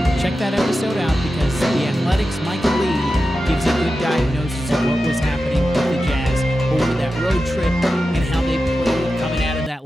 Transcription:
Already playing: F5
0.05 D#2 C3 G3 C4, kick, crash
0.38 muted fretless electric bass stroke, crash
0.57 G2, snare, crash
0.88 C3 G3 C4, crash
1.06 F2 C3 F3, kick, crash
1.40 kick, crash
1.52 snare
1.60 G#2, snare, crash
1.91 F2 C3 F3, crash
2.10 G2 D3 G3, kick, crash
2.45 crash
2.63 D2 B5, snare, crash
2.81 A#5
2.94 G2 D3 G3, crash
2.98 B5
3.06 snare
3.14 F2 A#5, kick, crash
3.35 F5
3.46 kick, crash
3.52 F5
3.64 D2 G2 D3 G3 F5, snare, crash
3.84 B4
3.99 snare
4.09 snare
4.17 C2 C3, kick, ride
4.51 ride
4.69 A#1 A#2 D#5, snare, ride
5.04 ride
5.20 D#2 D#3 C5, kick, ride
5.54 F2 F3, kick, ride
5.74 snare, ride
5.99 A4
6.07 C2 C3 A#4, kick, ride
6.25 C2 C3 C5, kick, ride
6.60 C5, ride
6.77 A#1 A#2 A#4, snare, ride
6.96 C5
7.11 A#4, snare, ride
7.29 D#2 D#3 C5, kick, ride
7.63 F2 F3 C5, kick, ride
7.82 A#4, snare, ride
8.15 C2 C3, kick, ride
8.33 C2 C3 C5, kick, ride
8.67 ride
8.85 A#1 A#2, snare, ride
9.19 D#5, snare, ride
9.36 D#2 D#3, kick, ride

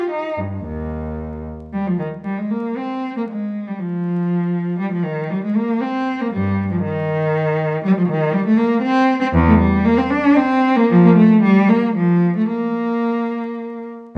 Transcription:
Already playing: F4
0.10 D#4
0.37 G2
0.65 D#2
1.73 G3
1.87 F3
1.99 D#3
2.24 G3
2.38 G#3
2.50 A#3
2.77 C4
3.17 A#3
3.29 G#3
3.67 G3
3.79 F3
4.79 G3
4.92 F3
5.04 D#3
5.30 G3
5.44 G#3
5.56 A#3
5.81 C4
6.21 A#3
6.33 G2 G3
6.71 F3
6.82 D#3
7.84 G3
7.97 F3
8.08 D#3
8.33 G3
8.46 A3
8.57 A#3
8.82 C4
9.21 C4
9.33 E2
9.47 A3
9.59 G3
9.85 A#3
9.97 C4
10.10 D4
10.36 C4
10.76 A#3
10.90 F3
11.05 A#3
11.16 A3
11.43 G3
11.69 A#3
11.96 F3
12.37 A3
12.50 A#3

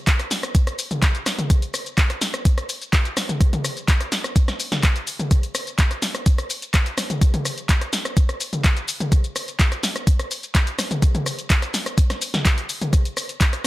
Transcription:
0.07 kick, clap, closed hi-hat, shaker
0.20 cross-stick, closed hi-hat, shaker
0.31 snare, open hi-hat, shaker
0.43 cross-stick, closed hi-hat, shaker
0.55 kick, closed hi-hat, shaker
0.67 cross-stick, closed hi-hat, shaker
0.79 open hi-hat, shaker
0.91 closed hi-hat, mid tom, shaker
1.02 kick, cross-stick, clap, closed hi-hat, shaker
1.15 closed hi-hat, shaker
1.26 cross-stick, snare, open hi-hat, shaker
1.39 closed hi-hat, mid tom, shaker
1.50 kick, cross-stick, closed hi-hat, shaker
1.62 closed hi-hat, shaker
1.74 cross-stick, open hi-hat, shaker
1.86 closed hi-hat, shaker
1.98 kick, clap, closed hi-hat, shaker
2.10 cross-stick, closed hi-hat, shaker
2.21 snare, open hi-hat, shaker
2.34 cross-stick, closed hi-hat, shaker
2.45 kick, closed hi-hat, shaker
2.58 cross-stick, closed hi-hat, shaker
2.69 open hi-hat, shaker
2.82 closed hi-hat, shaker
2.93 kick, cross-stick, clap, closed hi-hat, shaker
3.05 closed hi-hat, shaker
3.17 cross-stick, snare, open hi-hat, shaker
3.29 closed hi-hat, mid tom, shaker
3.41 kick, cross-stick, closed hi-hat, shaker
3.53 closed hi-hat, mid tom, shaker
3.65 cross-stick, open hi-hat, shaker
3.77 closed hi-hat, shaker
3.88 kick, clap, closed hi-hat, shaker
4.01 cross-stick, closed hi-hat, shaker
4.12 snare, open hi-hat, shaker
4.24 cross-stick, closed hi-hat, shaker
4.36 kick, closed hi-hat, shaker
4.48 cross-stick, snare, closed hi-hat, shaker
4.60 open hi-hat, shaker
4.72 snare, closed hi-hat, mid tom, shaker
4.83 kick, cross-stick, clap, closed hi-hat, shaker
4.96 closed hi-hat, shaker
5.07 open hi-hat, shaker
5.19 closed hi-hat, mid tom, shaker
5.31 kick, cross-stick, closed hi-hat, shaker
5.43 closed hi-hat, shaker
5.55 cross-stick, open hi-hat, shaker
5.67 closed hi-hat, shaker
5.79 kick, clap, closed hi-hat, shaker
5.91 cross-stick, closed hi-hat, shaker
6.02 snare, open hi-hat, shaker
6.15 cross-stick, closed hi-hat, shaker
6.26 kick, closed hi-hat, shaker
6.38 cross-stick, closed hi-hat, shaker
6.50 open hi-hat, shaker
6.62 closed hi-hat, shaker
6.74 kick, cross-stick, clap, closed hi-hat, shaker
6.86 closed hi-hat, shaker
6.98 cross-stick, snare, open hi-hat, shaker
7.10 closed hi-hat, mid tom, shaker
7.21 kick, cross-stick, closed hi-hat, shaker
7.34 closed hi-hat, mid tom, shaker
7.45 cross-stick, open hi-hat, shaker
7.58 closed hi-hat, shaker
7.69 kick, clap, closed hi-hat, shaker
7.81 cross-stick, closed hi-hat, shaker
7.93 snare, open hi-hat, shaker
8.05 cross-stick, closed hi-hat, shaker
8.17 kick, closed hi-hat, shaker
8.29 cross-stick, closed hi-hat, shaker
8.40 open hi-hat, shaker
8.53 closed hi-hat, mid tom, shaker
8.64 kick, cross-stick, clap, closed hi-hat, shaker
8.77 closed hi-hat, shaker
8.88 open hi-hat, shaker
9.00 closed hi-hat, mid tom, shaker
9.12 kick, cross-stick, closed hi-hat, shaker
9.24 closed hi-hat, shaker
9.36 cross-stick, open hi-hat, shaker
9.48 closed hi-hat, shaker
9.59 kick, clap, closed hi-hat, shaker
9.72 cross-stick, closed hi-hat, shaker
9.83 snare, open hi-hat, shaker
9.96 cross-stick, closed hi-hat, shaker
10.07 kick, closed hi-hat, shaker
10.19 cross-stick, closed hi-hat, shaker
10.31 open hi-hat, shaker
10.43 closed hi-hat, shaker
10.55 kick, cross-stick, clap, closed hi-hat, shaker
10.67 closed hi-hat, shaker
10.79 cross-stick, snare, open hi-hat, shaker
10.91 closed hi-hat, mid tom, shaker
11.02 kick, cross-stick, closed hi-hat, shaker
11.15 closed hi-hat, mid tom, shaker
11.26 cross-stick, open hi-hat, shaker
11.39 closed hi-hat, shaker
11.50 kick, clap, closed hi-hat, shaker
11.62 cross-stick, closed hi-hat, shaker
11.74 snare, open hi-hat, shaker
11.86 cross-stick, closed hi-hat, shaker
11.98 kick, closed hi-hat, shaker
12.10 cross-stick, snare, closed hi-hat, shaker
12.22 open hi-hat, shaker
12.34 snare, closed hi-hat, mid tom, shaker
12.45 kick, cross-stick, clap, closed hi-hat, shaker
12.58 closed hi-hat, shaker
12.69 open hi-hat, shaker
12.82 closed hi-hat, mid tom, shaker
12.93 kick, cross-stick, closed hi-hat, shaker
13.05 closed hi-hat, shaker
13.17 cross-stick, open hi-hat, shaker
13.29 closed hi-hat, shaker
13.41 kick, clap, closed hi-hat, shaker
13.53 cross-stick, closed hi-hat, shaker

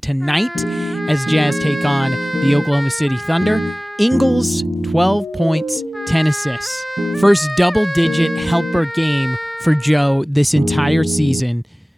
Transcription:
0.22 F4
0.55 F3 A#3 D#4 G4
0.63 G#4
0.94 G#4
1.26 F3 A#3 D#4 G#4
1.50 C#5
2.01 C5
2.33 F3 A#3 D#4 A#4
2.72 A#4
3.08 G#4
3.40 F#2 F3 A#3 D#4 G#4
4.11 F#2 F3 A#3 D#4 F4
5.20 F#4 D#5
5.40 F4 C#5
5.56 D#4 C5
5.76 C#4 A#4
5.95 G#4
6.67 C5
6.97 F3 A#3 D#4 G#4
7.14 D5
7.23 D#5
7.74 C#5
8.04 F3 A#3 D#4 A#4
8.45 C5
8.80 A#4
10.55 F#2 F3 A#3 D#4 G#4

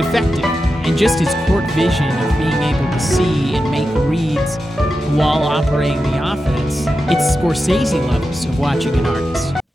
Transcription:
Already playing: E2
0.02 E5, cross-stick, closed hi-hat
0.12 E4 G#4 B4, closed hi-hat, high conga
0.22 kick, closed hi-hat, low conga
0.33 cross-stick
0.42 E2 D5 B5, closed hi-hat, high conga, low conga
0.54 closed hi-hat
0.63 kick, closed hi-hat
0.84 E4 G#4 B4, cross-stick, closed hi-hat, high conga
0.95 E2, closed hi-hat
1.05 B4 G#5, kick, closed hi-hat
1.26 C#5 A5, closed hi-hat, low conga
1.34 A5, closed hi-hat
1.42 A5
1.46 A1 E4 A4 C#5 A5, kick, closed hi-hat
1.57 A5, high conga
1.65 A3 A4 A5, cross-stick, closed hi-hat
1.72 A5
1.79 E4 A4 C#5 A5, closed hi-hat, high conga
1.88 C#4 C#5 A5, kick, closed hi-hat, low conga
1.94 A5
2.01 A5
2.08 A1 B3 B4 A5, closed hi-hat, high conga, low conga
2.17 E4 A4 C#5 A5, closed hi-hat
2.25 G#3 G#4 A5
2.30 A3 A4 A5, kick, closed hi-hat
2.40 A5
2.47 B3 B4 A5
2.51 A5, cross-stick, closed hi-hat, high conga
2.61 A1, closed hi-hat
2.71 B1 C#4 C#5, kick, snare
2.83 high tom
2.92 A1, mid tom, low conga
3.03 floor tom
3.11 A1 E4 F#4 A4 C#5, kick, crash, low conga
3.24 cross-stick
3.34 closed hi-hat
3.44 closed hi-hat, high conga
3.53 A4, kick, closed hi-hat
3.65 cross-stick, high conga
3.75 A2 E4 A4 C#5, closed hi-hat, low conga
3.85 E4 A4 B4, closed hi-hat, high conga
3.96 B4, kick, closed hi-hat
4.07 A1
4.17 closed hi-hat
4.29 closed hi-hat
4.36 C#5, kick, cross-stick, closed hi-hat
4.59 closed hi-hat
4.70 closed hi-hat
4.78 D2 F4 A4 D5, kick, closed hi-hat, low conga
4.91 cross-stick
5.01 closed hi-hat
5.11 closed hi-hat, high conga
5.20 E5, kick, closed hi-hat
5.28 E5, high conga
5.33 E5, cross-stick
5.41 D3 F4 A4 D5 E5, closed hi-hat, low conga
5.51 F4 A4 D5 E5, closed hi-hat, high conga
5.59 E5, kick
5.63 E5, closed hi-hat
5.73 D2 F4 A4 D5 E5
5.82 E5, closed hi-hat
5.90 E5
5.95 E5, closed hi-hat
6.04 E5, kick, cross-stick, closed hi-hat
6.13 E5
6.24 closed hi-hat, low conga
6.36 closed hi-hat
6.45 D2 F#4 B4 D5, kick, closed hi-hat, low conga
6.57 cross-stick
6.67 closed hi-hat
6.77 closed hi-hat, high conga
6.87 E5, kick, closed hi-hat
6.98 cross-stick, high conga
7.07 D3 F#4 B4 D5 F#5, closed hi-hat, low conga
7.18 F#4 B4 D5, closed hi-hat, high conga
7.29 kick, closed hi-hat
7.39 D2
7.49 closed hi-hat
7.61 closed hi-hat
7.70 C#5, kick, cross-stick, closed hi-hat
7.90 B4, closed hi-hat, low conga
8.02 closed hi-hat
8.11 E2 E4 A4 B4, kick, closed hi-hat, low conga
8.22 cross-stick
8.31 closed hi-hat, low conga
8.42 closed hi-hat, high conga
8.52 kick, closed hi-hat, high conga
8.63 cross-stick, high conga
8.73 E3 E4 A4 B4, closed hi-hat, low conga
8.84 E4 A4 B4, closed hi-hat, high conga
8.92 E2 E4 G#4 B4, kick, closed hi-hat
9.04 E2 E4 G#4 B4, cross-stick
9.15 closed hi-hat
9.25 closed hi-hat
9.35 F#1 E5, kick, cross-stick, closed hi-hat
9.55 G#1 F#5, closed hi-hat, low conga

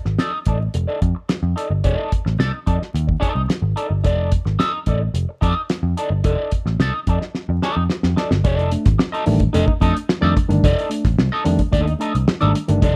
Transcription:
0.05 G#1, muted clean electric guitar stroke, snare
0.19 D#4 A4 D5, snare, closed hi-hat
0.34 muted clean electric guitar stroke
0.46 A1 D#4 A4 D5, kick, closed hi-hat
0.60 muted clean electric guitar stroke
0.74 F1, muted clean electric guitar stroke, closed hi-hat
0.87 D#4 A4 D5
1.01 F2, muted clean electric guitar stroke, kick, closed hi-hat
1.15 muted clean electric guitar stroke
1.29 muted clean electric guitar stroke, snare, closed hi-hat
1.43 F2
1.56 D#4 A4 D5, closed hi-hat
1.70 G1, muted clean electric guitar stroke
1.84 F1 D4 G#4 D5, kick, closed hi-hat
1.95 D#4 A4
2.12 kick, closed hi-hat
2.25 A1, muted clean electric guitar stroke, snare
2.39 C2 D#4 A4 D5, snare, closed hi-hat
2.53 muted clean electric guitar stroke
2.66 F2 D#4 A4 D5, kick, closed hi-hat
2.80 muted clean electric guitar stroke, snare
2.94 D#2, closed hi-hat
3.07 muted clean electric guitar stroke, kick
3.20 D#4 A4 D5, kick, closed hi-hat
3.34 C2, muted clean electric guitar stroke
3.48 muted clean electric guitar stroke, muted picked electric bass stroke, snare, closed hi-hat
3.62 G#1
3.76 D#4 A4 D5, closed hi-hat
3.89 G1, muted clean electric guitar stroke
4.04 F1 D#4 A4 D5, kick, closed hi-hat
4.32 kick, closed hi-hat
4.45 G#1, muted clean electric guitar stroke, snare
4.59 D#4 A4 D5, snare, closed hi-hat
4.74 muted clean electric guitar stroke
4.86 A1 D#4 A4 D5, kick, closed hi-hat
5.02 muted clean electric guitar stroke
5.14 F1, closed hi-hat
5.29 muted clean electric guitar stroke
5.41 F2 D#4 A4 D5, kick, closed hi-hat
5.56 muted clean electric guitar stroke
5.70 muted clean electric guitar stroke, snare, closed hi-hat
5.83 F2
5.97 D#4 A4 D5, closed hi-hat
6.10 G1, muted clean electric guitar stroke
6.24 F1 D#4 A4 D5, kick, closed hi-hat
6.51 kick, closed hi-hat
6.66 A1, muted clean electric guitar stroke, snare
6.80 C2 D#4 A4 D5, snare, closed hi-hat
6.95 muted clean electric guitar stroke
7.07 F2 D#4 A4 D5, kick, closed hi-hat
7.21 muted clean electric guitar stroke, snare
7.35 snare
7.49 F2, muted clean electric guitar stroke
7.62 D#4 A4 D5, snare
7.77 F2, muted clean electric guitar stroke
7.90 muted clean electric guitar stroke, snare
8.03 F2, snare
8.16 D#4 A4 D5, snare
8.31 G1, snare
8.44 F1 D4 A4 D5, kick, closed hi-hat
8.55 D#4, closed hi-hat
8.72 A3 D4, closed hi-hat
8.85 G#1, muted clean electric guitar stroke, kick, snare, closed hi-hat
8.98 muted clean electric guitar stroke, snare
9.12 D#4 A4 D#5, closed hi-hat
9.26 A1 D#3 G3 A3 D4, muted clean electric guitar stroke, open hi-hat
9.40 muted clean electric guitar stroke, kick, closed hi-hat
9.53 F1 A3 D4 D#4 A4 D#5, closed hi-hat
9.68 muted clean electric guitar stroke, kick
9.81 F2 A3 D4 D#4 A4 D#5, kick, closed hi-hat
9.95 muted clean electric guitar stroke, closed hi-hat
10.09 muted clean electric guitar stroke, snare
10.21 F2 D#3 G3 A3 D4 D#4 A4 D5
10.36 muted clean electric guitar stroke, kick, closed hi-hat
10.49 G1 D#3 G3 A3 D4, muted clean electric guitar stroke, closed hi-hat
10.64 F1 D#4 A4 D5, kick, closed hi-hat
10.79 closed hi-hat
10.90 A3 D4, closed hi-hat
11.05 A1, muted clean electric guitar stroke, kick, snare, closed hi-hat
11.19 C2, muted clean electric guitar stroke, snare
11.32 D#4 A4 D#5
11.44 F2 D#3 G3 A3 D4, closed hi-hat
11.59 muted clean electric guitar stroke, kick, closed hi-hat
11.71 D#2 A3 D4 D#4 A4 D#5, kick, closed hi-hat
11.87 muted clean electric guitar stroke, closed hi-hat
11.99 A3 D4 D#4 A4 D#5, closed hi-hat
12.15 C2, muted clean electric guitar stroke, closed hi-hat
12.28 muted clean electric guitar stroke, muted picked electric bass stroke, snare
12.40 G#1 D#3 G3 A3 D4 D#4 A4 D5, closed hi-hat
12.54 muted clean electric guitar stroke, closed hi-hat
12.68 G1 D#3 G3 A3 D4, muted clean electric guitar stroke, closed hi-hat
12.82 F1 D#4 A4 D5, kick, closed hi-hat

